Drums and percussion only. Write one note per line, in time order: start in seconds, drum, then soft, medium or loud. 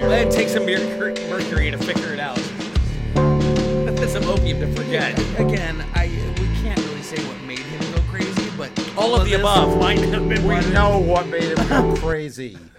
0.36 snare loud
0.36 ride medium
0.76 snare soft
0.76 ride medium
1.16 ride medium
1.39 snare soft
1.56 kick medium
1.56 ride medium
1.80 snare soft
1.96 snare loud
1.96 ride medium
2.36 snare medium
2.36 ride medium
2.59 snare soft
2.76 kick loud
2.76 ride medium
3.16 ride medium
3.40 snare soft
3.56 snare loud
3.56 ride medium
3.97 ride medium
4.21 snare soft
4.37 kick loud
4.37 ride medium
4.76 ride medium
4.99 snare soft
5.16 snare medium
5.16 ride medium
5.57 ride medium
5.96 kick loud
5.96 ride medium
6.37 ride medium
6.77 snare loud
6.77 ride medium
7.16 snare soft
7.16 ride medium
7.56 ride medium
7.80 snare soft
7.97 kick medium
7.97 ride medium
8.20 snare medium
8.36 snare loud
8.36 ride medium
8.76 snare medium
8.76 ride medium
9.00 snare soft
9.16 kick loud
9.16 ride medium
9.56 ride medium
9.81 snare medium
9.96 snare loud
9.96 ride medium
10.36 ride medium
10.60 snare soft
10.76 kick loud
10.76 ride medium
11.16 ride medium
11.40 snare soft
11.56 snare loud
11.56 ride medium
11.96 ride medium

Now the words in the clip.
works. Oh, and take some mercury, mercury to figure it out. Fuck. That's some opium to forget. A- Again, I we can't really say what made him go crazy, but All of the this above. might have been. We part of it. know what made him go crazy.